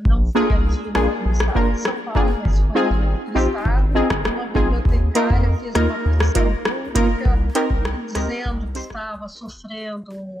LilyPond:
<<
  \new Staff \with { instrumentName = "Synth stab" } { \time 4/4 \key bes \mixolydian \tempo 4 = 100 r8 <bes d' f' aes'>8 r8 <bes d' f' aes'>8 r8 <bes d' f' bes'>8 r8 <bes d' f' aes'>8 | r8 <c' ees' f' aes'>8 r8 <c' ees' f' g'>8 r8 <c' ees' f' aes'>8 r8 <c' ees' f' aes'>8 | r8 <bes ees' f' bes'>8 r8 <bes ees' f' bes'>8 r8 <bes ees' f' bes'>8 r8 <bes ees' f' bes'>8 | r8 <c' ees' g' bes'>8 r8 <c' ees' g' bes'>8 r8 <c' ees' g' c''>8 r8 <c' ees' g' bes'>8 | }
  \new Staff \with { instrumentName = "Analog synth bass" } { \clef bass \time 4/4 \key bes \mixolydian bes,,8 r16 c,8 r16 bes,,16 r16 bes,,8 r4. | aes,,8 r16 aes,,8 r16 bes,,16 r16 aes,,8. g,,16 r8 bes,,8 | ees,8 r16 f,8 r16 ees,16 r16 ees,8 r4. | c,8 r16 c,8 r16 d,16 r16 c,8. bes,,16 r4 | }
  \new DrumStaff \with { instrumentName = "Drums" } \drummode { \time 4/4 bd8. bd16 r8 ss8 r16 ss16 bd8 ss8 bd8 | bd4 r4 bd8. <bd ss>16 ss8 bd8 | bd8 hh16 bd16 r8 <hh ss>8 r16 ss16 <hh bd>8 ss8 <hh bd>8 | bd8 hh16 bd16 ss8 <hh ss>8 bd8 hh16 <bd ss>16 r4 | }
>>